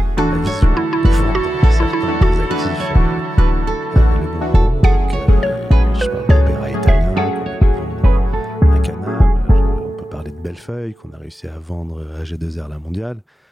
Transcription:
Already playing: 808-style bass E1, analog synth pad A2 A3 F#4
0.17 808-style bass D1, analog synth pad D3 F#3 E4, synth keys E3 A3 D4 F#4, synth pluck D4, horn section E4 F#4 A4, nylon-string guitar A4
0.47 nylon-string guitar C#5
0.62 808-style bass D1, synth keys E3 A3 D4 F#4
0.77 synth pluck E4
0.93 synth pluck E4
1.04 808-style bass F#1, synth keys E3 A3 D4 F#4, nylon-string guitar B4
1.35 synth pluck F#4
1.63 808-style bass A1, synth keys E3 A3 D4 F#4, nylon-string guitar A4
1.80 synth pluck E4
1.93 synth pluck E4
2.08 synth keys E3 A3 D4 F#4
2.21 808-style bass E1, synth pluck F#4, nylon-string guitar A4
2.50 synth keys E3 A3 D4 F#4, nylon-string guitar B4
2.80 nylon-string guitar C#5
2.95 808-style bass D1, synth keys E3 A3 D4 F#4
3.37 808-style bass D1, synth keys E3 A3 D4 F#4, nylon-string guitar B4
3.67 nylon-string guitar A4
3.96 808-style bass A1, synth keys E3 A3 D4 F#4
4.41 synth keys E3 A3 D4 F#4
4.54 808-style bass E1, nylon-string guitar A4
4.83 808-style bass F#1, analog synth pad A2 G#3 F#4, synth keys F#3 A3 C#4 G#4, nylon-string guitar A4, synth pluck F#5
5.13 nylon-string guitar C#5
5.28 808-style bass F#1, synth keys F#3 A3 C#4 G#4
5.43 synth pluck C#5
5.70 808-style bass A1, synth keys F#3 A3 C#4 G#4, nylon-string guitar B4
6.01 synth pluck B4
6.29 808-style bass C#2, synth keys F#3 A3 C#4 G#4, nylon-string guitar A4, synth pluck C#5
6.74 synth keys F#3 A3 C#4 G#4
6.87 808-style bass E1, nylon-string guitar G#4, synth pluck E5
7.16 synth keys F#3 A3 C#4 G#4, analog synth pad A3, nylon-string guitar A4, synth pluck F#5
7.46 nylon-string guitar C#5
7.61 808-style bass F#1, synth keys F#3 A3 C#4 G#4
8.03 808-style bass F#1, synth keys F#3 A3 C#4 G#4, nylon-string guitar B4
8.33 nylon-string guitar A4
8.61 808-style bass C#2, synth keys F#3 A3 C#4 G#4
9.07 synth keys F#3 A3 C#4 G#4
9.20 808-style bass E1, nylon-string guitar G#4
9.49 808-style bass F#1, synth keys F#3 A3 C#4 G#4, nylon-string guitar A4

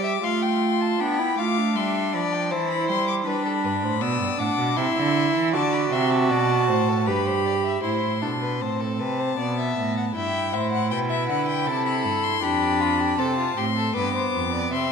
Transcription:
Already playing: cello G3, viola G4, violin D6
0.04 violin E5
0.23 cello A3, viola F4, violin F5 C6
0.42 violin G5
0.81 violin A5
1.00 cello B3, viola D4, violin G5 B5
1.19 viola E4
1.38 cello A3, viola F4, violin F5 D6
1.58 viola D4
1.76 cello G3, violin E5 C6
2.14 cello F3, violin D5 B5
2.33 violin G5
2.51 cello E3, viola E4, violin C5 A5
2.70 violin B5
2.89 cello G3, violin C6
3.07 violin D6
3.26 cello G3, viola D4, violin B4 B5
3.45 violin A4
3.64 cello G2, violin B4
3.83 cello A2, violin C5
4.01 cello B2, viola B3, violin D5 E6
4.20 cello G2
4.39 cello A2, viola D4, violin F#5 D6
4.58 cello B2
4.77 cello C3, viola E4, violin E5 C6
4.96 cello D3
5.35 cello E3
5.53 cello D3, viola F#4, violin D5 A5
5.73 violin B5
5.92 cello C3, violin E5 C6
6.11 violin A5
6.30 cello B2, violin D5
6.69 cello A2, violin C5
6.89 violin A4
7.07 cello G2, viola G4, violin B4 B5
7.26 violin C5
7.45 violin D5
7.64 violin E5
7.83 cello A2, viola E4, violin C5 C6
8.22 cello B2, viola D4, violin A4
8.42 violin B4
8.61 cello A2, viola C4, violin C5 A5
8.81 violin A4
8.99 cello C3, violin B4
9.20 violin C5
9.38 cello B2, viola B3, violin D5
9.59 violin E5
9.77 cello A2
9.97 violin F#5
10.15 cello G2, viola E4, violin E5 G5
10.53 cello A2, violin C5 E5
10.72 violin F#5
10.91 cello B2, violin B4 G5
11.10 violin E5
11.29 cello D3, violin F#5
11.48 violin G5
11.67 cello C3, violin A4 A5
11.86 violin B5
12.05 cello G2
12.23 violin C6
12.42 cello F2, viola D4, violin G4 B5
12.80 violin F4
13.00 violin G4
13.18 cello C3, viola C4, violin A4 A5
13.38 violin F4
13.57 cello A2, violin G4 C6
13.76 violin A4
13.95 cello G2, viola B3, violin B4 D6
14.14 violin C5
14.34 cello F2
14.53 violin D5
14.73 cello C3, viola C4, violin E5 C6

